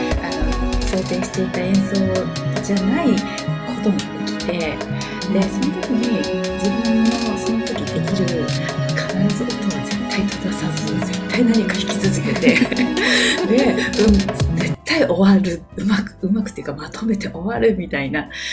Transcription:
Already playing: B3 F#4 C#5
0.11 B1 C#4 D#5, kick, closed hi-hat, high bongo
0.14 high bongo
0.17 high bongo
0.32 closed hi-hat
0.41 F#1 B3
0.52 F#4, closed hi-hat
0.61 B3
0.72 F#1 B3, closed hi-hat
0.81 F#1 A3, closed hi-hat
0.87 closed hi-hat
0.93 F#4, closed hi-hat, high bongo
0.95 closed hi-hat
0.97 closed hi-hat
0.99 C#3 C#4, closed hi-hat
1.02 closed hi-hat
1.06 closed hi-hat
1.09 closed hi-hat
1.13 closed hi-hat
1.19 G#4, high bongo
1.34 C#3, closed hi-hat
1.42 E3 E5
1.54 closed hi-hat, high bongo
1.63 C#3
1.74 D#3, closed hi-hat
1.95 closed hi-hat
2.04 G#2
2.15 closed hi-hat, high bongo
2.24 E3
2.36 C#3, closed hi-hat
2.45 C#3
2.56 closed hi-hat, high bongo
2.65 G#3
2.77 G#3, closed hi-hat
2.86 B3
3.06 G#3 D#4
3.18 closed hi-hat
3.24 B4
3.38 closed hi-hat
3.47 D#3
3.67 B3
3.79 G#3
3.88 G#3
3.99 closed hi-hat
4.19 G#3
4.28 A3 F#4
4.40 closed hi-hat
4.45 F#3 C#5, high bongo
4.58 G#3 G#5, closed hi-hat
4.81 closed hi-hat, high bongo
4.89 C#3
5.01 A5, closed hi-hat
5.10 A3
5.22 F#3, closed hi-hat
5.30 F#3
5.42 closed hi-hat, high bongo
5.62 F#3, closed hi-hat
5.71 A3
5.83 closed hi-hat, high bongo
5.92 B3
6.03 C#4, closed hi-hat
6.24 closed hi-hat
6.33 F#3
6.44 closed hi-hat
6.53 D#4 D#5
6.64 B3, closed hi-hat
6.73 B3
6.85 closed hi-hat
7.05 B3, closed hi-hat
7.08 closed hi-hat
7.11 C#4, closed hi-hat
7.14 closed hi-hat
7.18 closed hi-hat
7.21 closed hi-hat
7.26 closed hi-hat
7.35 F#4
7.46 F#4, closed hi-hat
7.55 C#4
7.67 closed hi-hat
7.76 G#2 G#4, high bongo
7.87 closed hi-hat
7.96 E3
8.07 C#3, closed hi-hat, high bongo
8.16 C#3
8.28 closed hi-hat
8.48 C#3, closed hi-hat
8.51 closed hi-hat
8.53 closed hi-hat
8.55 E3, closed hi-hat
8.69 closed hi-hat, high bongo
8.77 C#3
8.89 D#3, closed hi-hat
9.09 closed hi-hat, high bongo
9.18 D#3 G#3
9.30 closed hi-hat
9.39 B3
9.45 D#4 B4
9.50 G#3, closed hi-hat
9.59 G#3
9.70 closed hi-hat
9.91 G#3, closed hi-hat
10.00 B3
10.11 closed hi-hat
10.21 G#3
10.32 G#3, closed hi-hat
10.61 D#3
10.77 closed hi-hat
10.82 A3 F#4
10.87 closed hi-hat
10.93 F#3
10.99 F#3 C#5, high bongo
11.13 closed hi-hat
11.34 F#3, closed hi-hat, high bongo
11.43 A3 G#5
11.54 A5, closed hi-hat
11.63 F#3
11.75 G#3, closed hi-hat
11.89 high bongo
12.04 C#3, closed hi-hat
12.24 A3
12.36 F#3, closed hi-hat, high bongo
12.42 B3, closed hi-hat
12.49 closed hi-hat
12.56 closed hi-hat
12.65 high bongo
12.77 B3, closed hi-hat
12.86 D#4
12.97 closed hi-hat
13.06 B3
13.17 C#4, closed hi-hat
13.38 closed hi-hat, high bongo
13.47 B3
13.58 F#4, closed hi-hat
13.93 closed hi-hat
13.96 closed hi-hat
13.99 closed hi-hat
14.01 closed hi-hat
14.04 closed hi-hat
14.08 C#2 C#3 C#4, closed hi-hat
14.14 closed hi-hat
14.20 closed hi-hat
14.29 high bongo
14.40 C#3, kick, closed hi-hat, mid tom
14.47 E3 G#4
14.60 closed hi-hat, high bongo
14.69 C#3

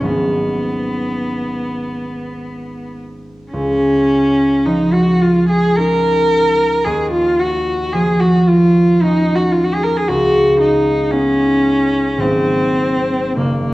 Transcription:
0.01 G#1 F#3 A#3 C#4
0.05 B3 D#4
3.52 C#2 C#4
4.66 F3 D#4
4.93 F#4
5.21 F4
5.49 G#4
5.76 C#4 D#4 A#4
6.84 D#2 G#4
7.11 F4
7.39 F#4
7.93 F3 G#4
8.20 F#4
8.47 F4
9.01 C#4 D#4
9.35 F#4
9.51 F4
9.64 F#4
9.74 G#4
9.83 A#4
9.96 G#4
10.08 C#2 F#4
10.60 D#4
11.11 B3 C#4 D#4
12.18 G#1 F#3 A#3 C4 D#4
13.37 F#1 A#3

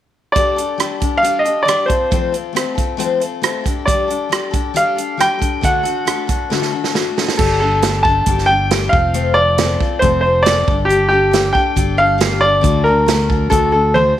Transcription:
0.32 G3 D4 D5, kick, closed hi-hat
0.37 G4 A4
0.56 D4 G4 A4, closed hi-hat
0.78 G3 D4 G4 A4, cross-stick, closed hi-hat
1.00 D4 G4 A4, kick, closed hi-hat
1.18 F5
1.23 G3 D4 G4 A4, closed hi-hat
1.39 D#5
1.45 D4 G4 A4, closed hi-hat
1.63 G3 D5
1.67 D4 G4 A4, cross-stick, closed hi-hat
1.86 F4 A4 C5, kick, closed hi-hat
1.91 C4
2.11 F3 A3 C4 F4 A4, kick, closed hi-hat
2.32 C4 F4 A4, closed hi-hat
2.53 A3 C4 F4 A4, closed hi-hat
2.57 cross-stick
2.75 C4 F4 A4, kick, closed hi-hat
2.97 F3 A3 C4 F4 A4, closed hi-hat
3.20 C4 F4 A4, closed hi-hat
3.42 A3 C4 F4 A4, cross-stick, closed hi-hat
3.64 D4 G4 A4, kick, closed hi-hat
3.85 G3 D4 G4 A4 D5, kick, closed hi-hat
4.08 D4 G4 A4, closed hi-hat
4.29 G3 D4 G4 A4, cross-stick, closed hi-hat
4.51 D4 G4 A4, kick, closed hi-hat
4.74 G3 D4 G4 A4 F5, closed hi-hat
4.96 D4 G4 A4, closed hi-hat
5.17 G3 D4 G4 A4 G5, cross-stick, closed hi-hat
5.39 D4 G4 A4, kick, closed hi-hat
5.61 D3 A3 D4 F#4 A4 F#5, kick, closed hi-hat
5.83 D4 F#4 A4, closed hi-hat
6.05 A3 D4 F#4 A4, cross-stick, closed hi-hat
6.27 D4 F#4 A4, kick, closed hi-hat
6.50 D3 A3 D4 F#4 A4, snare
6.62 snare
6.72 D4 F#4 A4
6.84 snare
6.94 A3 D4 F#4 A4, snare
7.17 D4 F#4 A4, snare
7.28 snare
7.37 G1 G3 D4 G4 A4, kick, crash
7.60 D4 G4 A4
7.82 G3 D4 G4 A4, snare, closed hi-hat
8.03 G4 A4 A5, kick
8.08 D4
8.26 G1 G3 D4 G4 A4, kick, closed hi-hat
8.38 snare
8.46 G4 A4 G5
8.51 D4
8.71 G3 D4 G4 A4, snare, closed hi-hat
8.89 F1 A4 F5, kick
8.94 C4 F4
9.14 F3 A3 C4 F4 A4, closed hi-hat
9.34 F4 A4 D5
9.38 C4
9.58 A3 C4 F4 A4, snare, closed hi-hat
9.80 C4 F4 A4, kick
9.99 F1 F3 A3 C4 C5, kick, closed hi-hat
10.03 F4 A4
10.21 A4 C5
10.25 C4 F4
10.43 A3 C4 D5, closed hi-hat
10.47 F4 A4, snare
10.67 G1 D4 G4 A4, kick
10.85 G4
10.89 G3 D4 G4 A4, closed hi-hat
11.09 G4 A4
11.13 D4
11.31 G3 D4 G4 A4, snare, closed hi-hat
11.53 G4 A4 G5, kick
11.57 D4
11.76 G1 G3 D4 G4 A4, kick, closed hi-hat
11.97 D4 G4 A4 F5
12.18 G3 D4 G4 A4, snare, closed hi-hat
12.41 G4 A4 D5
12.45 D4
12.61 D2 D3 A3 D4 F#4 A4, kick, closed hi-hat
12.84 F#4 A4 A#4
12.89 D4
13.06 A3 D4 F#4 A4, snare, closed hi-hat
13.29 D4 F#4 A4, kick
13.50 D2 D3 A3 D4 F#4 A4, kick, closed hi-hat
13.72 D4 F#4 A4
13.94 A3 D4 F#4 A4 C5, high tom

